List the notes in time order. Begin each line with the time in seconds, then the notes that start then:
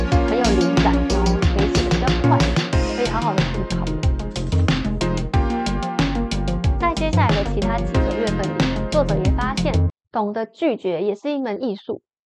Already playing: F3 A#3 C#4
0.12 A#1 A#3 C#4 F4 F5, kick, closed hi-hat, tambourine
0.28 C#4, closed hi-hat
0.44 A#1 A#3, open hi-hat, tambourine
0.61 F3, closed hi-hat, tambourine
0.77 A#1 F4, snare, closed hi-hat, tambourine
0.93 C#4, closed hi-hat
1.10 A#1 A#3 G4, open hi-hat, tambourine
1.26 F3, closed hi-hat, tambourine
1.42 A#1 F4, kick, snare, closed hi-hat, tambourine
1.58 C#4, snare, closed hi-hat
1.75 A#1 A#3, kick, snare, open hi-hat, tambourine
1.91 A#1 F3, snare, closed hi-hat, tambourine
2.07 A#1 F4, snare, closed hi-hat, tambourine
2.24 A#2 A#3 C#4 F4 C#5, closed hi-hat
2.40 A#1 A#3, snare, open hi-hat, tambourine
2.56 F3, snare, closed hi-hat, tambourine
2.73 F1 G#3 C4 D#4 F4 C5, kick, closed hi-hat, crash
2.89 G#3, closed hi-hat
3.05 F1 F3, closed hi-hat
3.22 D#3, closed hi-hat
3.38 F1 C4, snare, closed hi-hat
3.54 G#3, closed hi-hat
3.70 F1 F3, closed hi-hat
3.87 D#3, closed hi-hat
4.03 F1 C4, kick, closed hi-hat
4.19 G#3, closed hi-hat
4.36 F1 F3, closed hi-hat
4.52 F2 D#3, closed hi-hat
4.68 F1 C4, snare, closed hi-hat
4.85 F1 G#3, closed hi-hat
5.01 F1 F3 G#3 D#4 F4 C5, closed hi-hat
5.17 D#3, closed hi-hat
5.33 G1 A#3 C#4 F4 G4 G5, kick, closed hi-hat
5.50 A#3, closed hi-hat
5.66 G1 G3, closed hi-hat
5.83 F3, closed hi-hat
5.99 G1 C#4, snare, closed hi-hat
6.15 A#3, closed hi-hat
6.31 G1 G3, closed hi-hat
6.48 F3, closed hi-hat
6.64 G1 C#4, kick, closed hi-hat
6.80 A#3, closed hi-hat
6.97 G1 G3, closed hi-hat
7.13 G2 F3, closed hi-hat
7.29 G1 C#4, snare, closed hi-hat
7.45 G1 A#3, closed hi-hat
7.62 G1 G3 A#3 F4 G4 C#5, closed hi-hat
7.78 F3, closed hi-hat
7.94 F1 G#3 C4 D#4 F4 C5, kick, closed hi-hat
8.11 G#3, closed hi-hat
8.27 F1 F3, closed hi-hat
8.43 D#3, closed hi-hat
8.60 F1 C4, snare, closed hi-hat
8.76 G#3, closed hi-hat
8.92 F1 F3, closed hi-hat
9.09 D#3, closed hi-hat
9.25 F1 C4, kick, closed hi-hat
9.41 G#3, closed hi-hat
9.57 F1 F3, closed hi-hat
9.74 F2 D#3, closed hi-hat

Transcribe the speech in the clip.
很有灵感，然后可以写的比较快，可以好好的思考了。在接下来的其他几个月份里，作者也发现，懂得拒绝也是一门艺术。